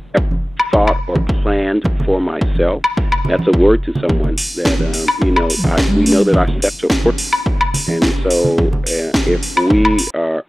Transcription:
0.17 kick loud
0.31 high conga medium
0.59 high woodblock medium
0.73 kick loud
0.88 high woodblock medium
1.15 kick medium
1.15 high conga medium
1.15 low conga medium
1.29 kick loud
1.84 kick loud
1.84 high conga medium
2.00 low conga medium
2.41 kick loud
2.55 high conga medium
2.84 high woodblock medium
2.97 kick loud
3.12 high woodblock medium
3.25 low conga medium
3.39 high conga medium
3.53 kick loud
3.95 low conga medium
4.09 kick loud
4.09 high conga medium
4.24 low conga medium
4.38 open hi-hat medium
4.65 kick loud
4.65 snare loud
4.80 high conga medium
4.94 open hi-hat medium
5.08 high woodblock medium
5.22 kick loud
5.36 high woodblock medium
5.50 open hi-hat loud
5.64 kick medium
5.64 high conga medium
5.64 low conga medium
5.78 kick loud
5.78 snare loud
6.06 open hi-hat medium
6.33 kick loud
6.33 high conga medium
6.48 low conga medium
6.62 open hi-hat medium
6.90 kick loud
6.90 snare loud
7.04 high conga medium
7.18 open hi-hat medium
7.33 high woodblock medium
7.46 kick loud
7.61 high woodblock medium
7.74 open hi-hat medium
7.74 low conga medium
7.88 high conga medium
8.02 kick loud
8.02 snare loud
8.30 open hi-hat medium
8.44 low conga medium
8.58 kick loud
8.58 high conga medium
8.73 low conga medium
8.87 open hi-hat medium
9.14 kick loud
9.14 snare loud
9.28 high conga medium
9.43 open hi-hat medium
9.57 high woodblock medium
9.70 kick loud
9.85 high woodblock medium
9.99 open hi-hat medium

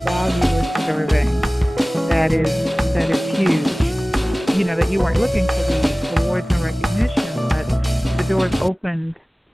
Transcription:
0.00 0.40 B1 medium
0.00 8.68 E3 medium
0.00 8.68 E4 medium
0.00 0.38 E5 loud
0.07 open hi-hat medium
0.07 darbuka tek loud
0.28 snare soft
0.28 darbuka tek soft
0.41 0.59 F#1 medium
0.41 0.91 F#5 loud
0.41 snare loud
0.41 open hi-hat medium
0.41 darbuka tek medium
0.60 snare soft
0.60 darbuka tek soft
0.75 1.06 E3 medium
0.75 1.07 G#3 medium
0.75 1.07 C#4 medium
0.75 snare medium
0.75 open hi-hat medium
0.75 darbuka tek loud
0.94 darbuka tek soft
1.08 1.41 B1 loud
1.08 1.79 G#4 loud
1.08 kick loud
1.08 open hi-hat medium
1.08 darbuka tek medium
1.27 darbuka tek soft
1.43 1.60 B1 medium
1.43 open hi-hat medium
1.43 darbuka tek medium
1.62 kick medium
1.62 darbuka tek soft
1.77 2.44 B4 loud
1.77 snare loud
1.77 open hi-hat medium
1.77 darbuka tek soft
1.95 2.25 E3 loud
1.95 2.25 G#3 medium
1.95 2.26 C#4 loud
2.11 kick loud
2.11 open hi-hat medium
2.11 darbuka tek medium
2.28 2.59 B1 loud
2.28 3.42 E3 medium
2.28 3.43 G#3 medium
2.28 closed hi-hat soft
2.28 darbuka tek soft
2.33 3.45 E4 medium
2.45 3.42 C#5 medium
2.45 open hi-hat medium
2.45 darbuka tek medium
2.65 snare soft
2.79 2.95 B1 loud
2.79 open hi-hat medium
2.79 darbuka tek medium
2.97 snare soft
2.97 darbuka tek soft
3.12 snare loud
3.12 open hi-hat medium
3.12 darbuka tek medium
3.30 snare soft
3.30 darbuka tek soft
3.45 3.66 E3 medium
3.45 3.66 G#3 medium
3.45 3.67 B3 medium
3.45 snare medium
3.45 open hi-hat medium
3.45 darbuka tek medium
3.65 snare loud
3.65 open hi-hat medium
3.65 darbuka tek soft
3.80 4.10 B1 loud
3.80 4.47 F#4 medium
3.80 kick loud
3.80 open hi-hat medium
3.80 darbuka tek soft
3.98 darbuka tek soft
4.13 4.30 A1 medium
4.13 snare soft
4.13 open hi-hat medium
4.13 darbuka tek medium
4.32 snare soft
4.32 darbuka tek soft
4.47 5.01 A4 medium
4.47 snare loud
4.47 open hi-hat medium
4.47 darbuka tek soft
4.81 kick medium
4.81 open hi-hat medium
4.81 darbuka tek medium
4.99 5.29 B1 loud
4.99 5.15 B4 medium
4.99 darbuka tek soft
5.15 5.84 C#5 loud
5.15 kick loud
5.15 open hi-hat medium
5.15 darbuka tek soft
5.34 5.79 B1 medium
5.49 open hi-hat medium
5.49 darbuka tek medium
5.68 snare soft
5.68 darbuka tek soft
5.82 5.98 F#1 medium
5.82 6.32 D5 loud
5.82 snare loud
5.82 open hi-hat medium
5.82 darbuka tek medium
6.02 snare medium
6.02 darbuka tek soft
6.16 6.46 B2 medium
6.16 6.47 A3 medium
6.16 6.47 D5 medium
6.16 kick loud
6.16 open hi-hat medium
6.16 darbuka tek medium
6.36 darbuka tek soft
6.50 6.80 B1 loud
6.50 kick loud
6.50 open hi-hat medium
6.50 darbuka tek soft
6.69 darbuka tek soft
6.84 7.00 A1 medium
6.84 open hi-hat medium
6.84 darbuka tek medium
7.01 kick medium
7.01 darbuka tek soft
7.17 snare loud
7.17 open hi-hat medium
7.17 darbuka tek medium
7.35 7.65 B2 loud
7.35 7.65 A3 medium
7.35 7.66 D5 loud
7.50 kick loud
7.50 open hi-hat medium
7.50 darbuka tek medium
7.68 7.98 B1 loud
7.68 8.68 B2 medium
7.68 8.68 A3 medium
7.68 closed hi-hat soft
7.68 darbuka tek soft
7.73 8.68 E5 medium
7.84 open hi-hat medium
7.84 darbuka tek medium
8.02 8.49 B1 medium
8.02 snare soft
8.18 open hi-hat medium
8.18 darbuka tek medium
8.38 snare medium
8.38 darbuka tek soft
8.51 8.68 F#1 medium
8.51 snare loud
8.51 open hi-hat medium
8.51 darbuka tek medium

